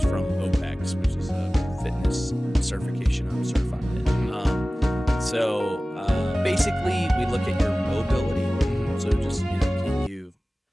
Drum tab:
CC |----------------|----------------|x-------x-------|x---------------|
HH |x-o-x-o-x-o-x-o-|x-o-x-o-x-o-x-o-|----------------|--o-x-o-x-o-x-o-|
SD |----o-------o---|----o-------o---|o--o--o-o-------|----o-------o---|
BD |o---o---o---o---|o---o---o---o---|o--o--o-o-------|o---o---o---o---|

CC |----------------|
HH |x-o-x-o-x-o-x-o-|
SD |----o-------o---|
BD |o---o---o---o---|